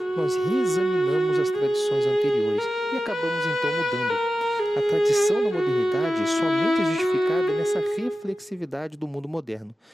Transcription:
X:1
M:6/8
L:1/8
Q:3/8=40
K:G#m
V:1 name="Viola"
F3 G2 A | B2 A G2 F | E2 F G z2 |]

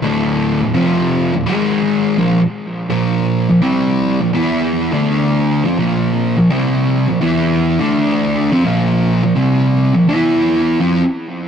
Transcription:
X:1
M:4/4
L:1/16
Q:"Swing" 1/4=84
K:Bblyd
V:1 name="Distorted electric guitar" clef=bass
[D,,A,,D,]3 [D,,A,,] [F,,C,F,]3 [D,,A,,] [^G,,^D,^G,]4 [B,,F,] z3 | [B,,F,B,]3 [B,,F,] [C,G,C]3 [B,,F,] [E,=B,E]3 [D,A,D]4 [F,C] | [B,,F,B,]3 [B,,F,] [C,G,C]3 [B,,F,] [E,=B,E]3 [D,A,D]4 [F,C] | [B,,F,B,]3 [B,,F,] [C,G,C]3 [B,,F,] [E,=B,E]4 [F,C] z3 |]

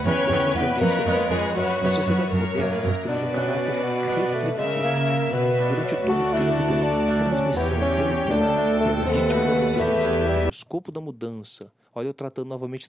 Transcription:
X:1
M:6/8
L:1/16
Q:3/8=80
K:Bm
V:1 name="Violin section"
g2 g2 g2 c2 c2 c2 | c2 c2 c2 c3 B ^A2 | d12 | e12 |
d12 | g12 | [K:Em] f6 e6 |]
V:2 name="Violin section"
c4 B2 ^A4 ^G2 | F6 z6 | B12 | e6 B6 |
A12 | c6 A6 | [K:Em] B12 |]
V:3 name="Viola section"
B2 B2 B2 B2 B2 B2 | B2 B2 B2 ^A2 A2 A2 | F12 | ^A6 F6- |
F12 | G6 A6- | [K:Em] A6 G6 |]
V:4 name="Bassoon"
C4 B,2 ^A,4 ^G,2 | F,6 z6 | D2 C4 B,4 A,2 | ^G,2 ^A,4 B,4 F,2 |
F2 E4 D4 C2 | B,2 C4 D4 A,2 | [K:Em] C2 B,4 A,4 G,2 |]
V:5 name="Harpsichord"
z2 [B,C]4 z2 [^G,B,C]4 | z2 [B,C]4 z2 [^A,C]4 | z2 [B,D]6 [B,D]4 | z2 [^A,E]4 z2 [B,D]4 |
z2 [A,D]6 [A,D]4 | z2 [CG]4 z2 [A,D]4 | [K:Em] z2 [A,B,F]4 z2 [B,E]4 |]
V:6 name="Harpsichord" clef=bass
E,,2 E,,2 E,,2 ^E,,2 E,,2 E,,2 | F,,2 F,,2 F,,2 F,,2 F,,2 F,,2 | B,,12 | C,6 B,,6 |
D,,12 | E,,6 D,,6 | [K:Em] ^D,,6 E,,6 |]
V:7 name="Cello section" clef=bass
E,,2 E,,2 E,,2 ^E,,2 E,,2 E,,2 | F,,2 F,,2 F,,2 F,,2 F,,2 F,,2 | B,,12 | C,6 B,,6 |
D,,12 | E,,6 D,,6 | [K:Em] ^D,,6 E,,6 |]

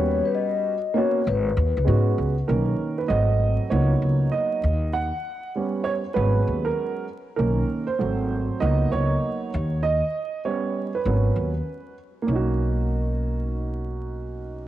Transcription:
X:1
M:4/4
L:1/16
Q:"Swing 16ths" 1/4=98
K:B
V:1 name="Vibraphone"
c B d4 c2 B6 z2 | z16 | z16 | z16 |
z16 | z16 |]
V:2 name="Upright piano"
[=G,B,CF]4 z2 [A,B,CF]2 z4 [^G,B,CF]2 z2 | A3 B d4 c4 d4 | f4 z2 c2 B3 A3 z2 | A3 =c4- c d2 ^c6 |
d4 c3 B6- B z2 | [A,CDF]16 |]
V:3 name="Upright piano"
z16 | [D,A,C]4 [F,=A,^B,]4 [F,^A,=B,D]6 z2 | z4 [=G,B,C]2 z2 [F,^G,B,C]6 z2 | [D,A,C]2 z2 [F,=A,^B,]4 [F,^A,=B,D]6 z2 |
z4 [=G,B,C]2 z2 [F,B,CA]2 z6 | z16 |]
V:4 name="Upright bass" clef=bass
D,,2 z6 G,,,2 D,, C,, G,,2 C,,2 | B,,,2 z2 G,,,4 C,,2 C,,2 z2 D,,2- | D,,2 z6 G,,,2 D,,2 z4 | B,,,2 z2 G,,,4 C,,2 C,,2 z2 D,,2- |
D,,2 z6 G,,,2 D,,2 z4 | B,,,16 |]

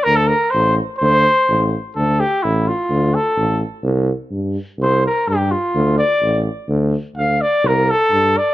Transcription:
X:1
M:2/4
L:1/16
Q:"Swing 16ths" 1/4=127
K:Dm
V:1 name="Trumpet"
B A B2 c2 z2 | c6 z2 | A2 G2 E2 F2- | F2 A4 z2 |
z8 | c2 B2 G2 F2- | F2 d4 z2 | z4 f2 d2 |
B2 A4 d2 |]
V:2 name="Tuba" clef=bass
D,,4 A,,,4 | D,,4 A,,,4 | D,,4 A,,,4 | D,,4 A,,,4 |
C,,4 G,,4 | C,,4 G,,4 | D,,4 A,,,4 | D,,4 D,,4 |
C,,4 G,,4 |]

